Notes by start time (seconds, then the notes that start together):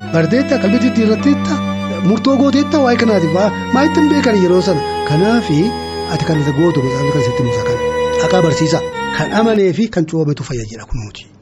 0.07 G2 E4 E5 E6
1.19 D4 D5 D6
2.29 G2 D4 D5 D6
3.01 B4 B5 B6
3.40 F#2 A#4 A#5 A#6
4.50 E2 G#4 G#5 G#6
5.59 G#4 G#5 G#6
6.34 A#4 A#5 A#6
6.70 D#2 B4 B5 B6
7.44 B4 B5 B6
8.94 C#2 A#4 A#5 A#6
9.31 G#4 G#5 G#6
9.50 E4 E5 E6